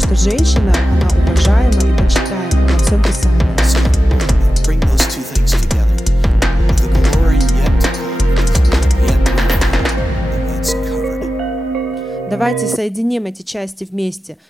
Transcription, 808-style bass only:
X:1
M:4/4
L:1/8
Q:"Swing 16ths" 1/4=169
K:Cdor
V:1 name="808-style bass" clef=bass
z2 C,,3 D,,3 | C,,4 z2 C,,2 | z2 B,,,4 C,,2 | F,,,4 z2 F,,,2 |
z2 F,,,3 G,,,3 | F,,,4 z2 F,,,2 | C,,3 F,,,4 z | z8 |
z8 |]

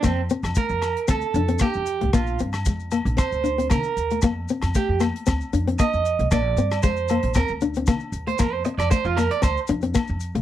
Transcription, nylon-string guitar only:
X:1
M:4/4
L:1/16
Q:"Swing 16ths" 1/4=115
K:Fmix
V:1 name="Nylon-string guitar"
B,2 C2 A,2 z2 C2 D C B,2 z A, | B,2 C2 _A,2 B,2 C2 D C B,2 z =A, | B,2 C2 A,2 B,2 C2 D C B,2 z A, | B,2 C2 _A,2 B,2 C2 D C B,2 z =A, |
B,2 C2 A,2 B,2 z2 D C B,2 z A, |]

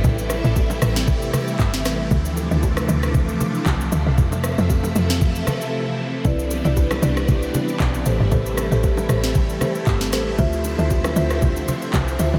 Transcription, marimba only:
X:1
M:4/4
L:1/16
Q:"Swing 16ths" 1/4=116
K:Am
V:1 name="Marimba"
z16 | z16 | z16 | [EBd] z2 [EBd] z2 [EBd] z6 z [GAc]2 |
[GAc]3 [GAc] z2 [GAc] z3 [GAc] z3 [GAc]2 | [Fce] z2 [Fce] z2 [Fce] z6 z [Fce]2 |]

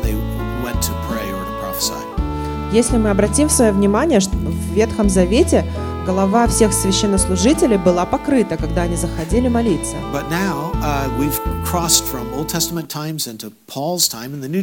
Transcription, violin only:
X:1
M:6/8
L:1/8
Q:3/8=56
K:Ddor
V:1 name="Violin"
^C6 | D4- D z | E4- E F | E2 D4 |
^C2 E4 | D2 C E2 z |]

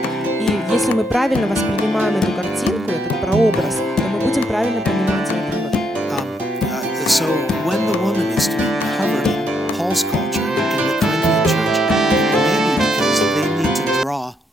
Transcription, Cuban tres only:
X:1
M:4/4
L:1/8
Q:1/4=137
K:Am
V:1 name="Cuban tres"
G c2 c2 G2 D | D F2 d2 G2 G- | G c2 c2 G2 D | D F2 d2 G2 G- |
G c2 c2 G2 D | D F2 d2 G2 G | z D2 E c E2 C | C A2 B2 F B c |]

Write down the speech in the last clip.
И если мы правильно воспринимаем эту картинку, этот прообраз, то мы будем правильно понимать и отрывок. Um, uh, so when the woman is to be covered in Paul's culture in the Corinthian church, it may be because they need to draw